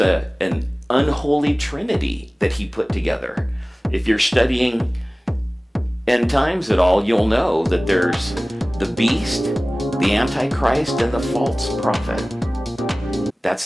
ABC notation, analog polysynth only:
X:1
M:4/4
L:1/16
Q:"Swing 16ths" 1/4=126
K:Bbmix
V:1 name="Analog polysynth"
z16 | z16 | z16 | z16 |
[A,CDG]3 [A,CDG]2 [A,CDG] z2 [A,CDG]2 z [A,CDG]2 [A,CDG]3 | [A,C_DF]3 [A,CDF]2 [A,CDF] z2 [A,CDF]2 z [A,CDF]2 [A,CDF]3 | [A,CDG]3 [A,CDG]2 [A,CDG] z2 [A,CDG]2 z [A,CDG]2 [A,CDG]3 |]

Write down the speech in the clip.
a, an unholy trinity that he put together. If you're studying end times at all, you'll know that there's the beast, the antichrist, and the false prophet. That's